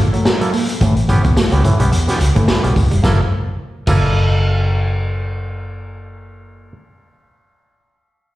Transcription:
0.00 0.11 A1 loud
0.13 0.24 F#3 medium
0.13 0.23 A3 medium
0.13 closed hi-hat medium
0.25 0.39 F#3 medium
0.25 muted clean electric guitar stroke soft
0.25 snare loud
0.25 tambourine medium
0.41 0.51 F#3 medium
0.41 0.52 A#3 medium
0.41 0.52 E4 medium
0.41 0.52 A4 medium
0.41 closed hi-hat medium
0.53 0.66 A#3 medium
0.53 0.59 E4 soft
0.53 0.59 A4 medium
0.53 open hi-hat medium
0.53 tambourine medium
0.69 closed hi-hat medium
0.69 tambourine soft
0.81 1.18 A1 loud
0.81 0.95 A2 medium
0.81 0.95 E3 medium
0.81 0.94 A3 medium
0.81 kick loud
0.81 closed hi-hat medium
0.81 tambourine medium
0.96 closed hi-hat medium
1.08 1.22 B3 medium
1.08 1.23 C#4 medium
1.08 1.23 G4 medium
1.08 muted clean electric guitar stroke soft
1.08 kick medium
1.08 closed hi-hat medium
1.08 tambourine medium
1.24 1.35 C#2 medium
1.24 1.34 B3 medium
1.24 1.29 C#4 soft
1.24 1.29 G4 soft
1.24 kick medium
1.24 closed hi-hat medium
1.24 tambourine soft
1.36 1.50 A3 medium
1.36 snare loud
1.36 tambourine loud
1.51 1.62 C#2 medium
1.51 1.63 B3 medium
1.51 1.63 C#4 medium
1.51 1.63 G4 medium
1.51 muted clean electric guitar stroke soft
1.51 closed hi-hat medium
1.64 1.78 A2 medium
1.64 1.78 E3 medium
1.64 kick medium
1.64 closed hi-hat medium
1.64 tambourine soft
1.79 1.90 B1 medium
1.79 1.90 G3 medium
1.79 1.91 B3 medium
1.79 1.91 C#4 medium
1.79 1.91 G4 medium
1.79 closed hi-hat medium
1.92 2.06 E2 loud
1.92 2.05 B3 medium
1.92 closed hi-hat medium
1.92 tambourine medium
2.07 2.19 B3 medium
2.07 2.19 C#4 medium
2.07 2.19 G4 medium
2.07 snare soft
2.07 closed hi-hat medium
2.07 tambourine soft
2.20 2.34 C#2 medium
2.20 muted clean electric guitar stroke soft
2.20 closed hi-hat medium
2.20 tambourine soft
2.35 2.46 A1 medium
2.35 2.46 A2 medium
2.35 2.47 E3 medium
2.35 2.46 A3 medium
2.35 kick medium
2.35 closed hi-hat medium
2.48 2.62 A2 medium
2.48 2.62 E3 medium
2.48 snare loud
2.48 tambourine medium
2.63 2.75 B1 medium
2.63 2.74 G3 medium
2.63 2.74 B3 medium
2.63 2.74 C#4 medium
2.63 2.74 G4 medium
2.63 closed hi-hat medium
2.75 2.89 C#2 medium
2.75 2.82 C#4 soft
2.75 2.82 G4 soft
2.75 muted clean electric guitar stroke soft
2.75 kick medium
2.75 open hi-hat medium
2.75 tambourine soft
2.91 3.02 F1 medium
2.91 3.02 G3 medium
2.91 closed hi-hat medium
3.03 3.21 F#1 medium
3.03 3.15 F#3 medium
3.03 3.20 A#3 loud
3.03 3.20 E4 medium
3.03 3.21 A4 medium
3.03 kick loud
3.03 snare medium
3.03 tambourine medium
3.87 6.73 F#1 loud
3.87 3.98 F#3 medium
3.87 6.72 A#3 loud
3.87 6.73 E4 medium
3.87 6.73 A4 loud
3.87 kick loud
3.87 crash medium
3.87 tambourine medium

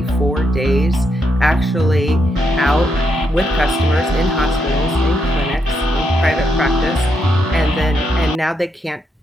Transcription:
0.08 0.29 B1 loud
0.08 0.34 B2 medium
0.08 0.34 F#3 medium
0.36 0.57 B1 medium
0.36 0.63 B2 medium
0.36 0.63 F#3 medium
0.65 1.06 B1 loud
0.65 0.91 B2 medium
0.65 0.91 F#3 medium
0.93 1.20 B2 medium
0.93 1.20 F#3 medium
1.21 1.62 B1 medium
1.21 1.48 B2 medium
1.21 1.48 F#3 loud
1.51 1.77 B2 medium
1.51 1.77 F#3 medium
1.79 1.99 F#2 medium
1.79 2.06 B2 medium
1.79 2.06 F#3 medium
2.07 2.28 D#2 medium
2.07 2.34 B2 medium
2.07 2.34 F#3 medium
2.36 2.56 E1 loud
2.36 2.65 E3 loud
2.36 2.65 B3 medium
2.36 2.67 E4 medium
2.36 2.67 G4 loud
2.66 2.85 B1 loud
2.66 2.94 E3 medium
2.66 2.95 B3 medium
2.66 2.96 E4 medium
2.66 2.97 G4 medium
2.93 3.13 E1 loud
2.93 3.24 E3 loud
2.93 3.11 B3 medium
2.93 3.10 E4 loud
2.97 3.09 G4 loud
3.09 3.24 B3 medium
3.09 3.25 E4 medium
3.09 3.24 G4 medium
3.21 3.42 E1 medium
3.21 muted overdriven electric guitar stroke soft
3.37 3.69 B3 medium
3.37 3.67 E4 medium
3.37 3.66 G4 medium
3.50 3.71 E1 loud
3.67 3.98 B3 medium
3.67 3.96 E4 medium
3.67 3.94 G4 medium
3.79 3.99 E2 medium
3.95 4.11 B3 medium
3.95 4.11 E4 medium
3.95 4.12 G4 medium
4.09 4.29 E1 loud
4.09 4.37 E3 loud
4.09 4.26 B3 loud
4.09 4.24 E4 loud
4.13 4.23 G4 loud
4.24 4.39 B3 medium
4.24 4.39 E4 medium
4.24 4.40 G4 medium
4.38 4.58 E1 loud
4.38 4.65 E3 medium
4.38 4.54 B3 medium
4.38 4.53 E4 medium
4.38 4.51 G4 medium
4.53 4.67 B3 medium
4.53 4.67 E4 medium
4.53 4.68 G4 medium
4.66 4.86 E1 loud
4.66 4.94 E3 loud
4.66 4.96 B3 loud
4.66 4.96 E4 loud
4.66 4.97 G4 loud
4.94 5.14 B1 loud
4.94 5.23 E3 medium
4.94 5.24 B3 medium
4.94 5.24 E4 medium
4.94 5.25 G4 medium
5.23 5.43 E1 loud
5.23 5.52 E3 medium
5.23 5.40 B3 loud
5.23 5.38 E4 loud
5.23 5.37 G4 loud
5.38 5.53 B3 medium
5.38 5.52 E4 medium
5.38 5.53 G4 medium
5.53 5.72 E1 medium
5.53 muted overdriven electric guitar stroke soft
5.67 5.97 B3 medium
5.67 5.96 E4 medium
5.67 5.94 G4 medium
5.81 6.01 E1 loud
5.95 6.25 B3 medium
5.95 6.24 E4 medium
5.95 6.22 G4 medium
6.09 6.29 E2 medium
6.23 6.39 B3 medium
6.23 6.39 E4 medium
6.23 6.40 G4 medium
6.38 6.58 E1 loud
6.38 6.64 E3 loud
6.38 6.54 B3 loud
6.38 6.53 E4 loud
6.38 6.51 G4 loud
6.52 6.67 B3 medium
6.52 6.66 E4 medium
6.52 6.67 G4 medium
6.66 6.86 E1 loud
6.66 6.93 E3 medium
6.66 6.82 B3 medium
6.66 6.80 E4 medium
6.66 6.79 G4 medium
6.80 6.96 B3 medium
6.80 6.94 E4 medium
6.80 6.93 G4 medium
6.94 7.15 B1 loud
6.94 7.50 B2 loud
6.94 7.22 F#3 loud
6.94 7.23 B3 loud
6.94 7.24 D4 loud
6.94 7.24 F#4 loud
7.22 7.43 F#2 loud
7.22 7.51 F#3 medium
7.22 7.52 B3 medium
7.22 7.52 D4 medium
7.22 7.53 F#4 medium
7.50 7.71 B1 loud
7.50 8.35 B2 medium
7.50 7.81 F#3 loud
7.50 7.68 B3 loud
7.50 7.66 D4 loud
7.50 7.65 F#4 loud
7.65 7.81 B3 medium
7.65 7.81 D4 medium
7.65 7.81 F#4 medium
7.80 8.00 B1 medium
7.80 muted overdriven electric guitar stroke soft
7.95 8.24 B3 medium
7.95 8.23 D4 medium
7.95 8.23 F#4 medium
8.09 8.29 B1 medium
8.23 8.35 B3 medium
8.23 8.35 D4 medium
8.23 8.35 F#4 medium

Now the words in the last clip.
four days actually out with customers in hospitals, in clinics, in private practice. and then and now they can't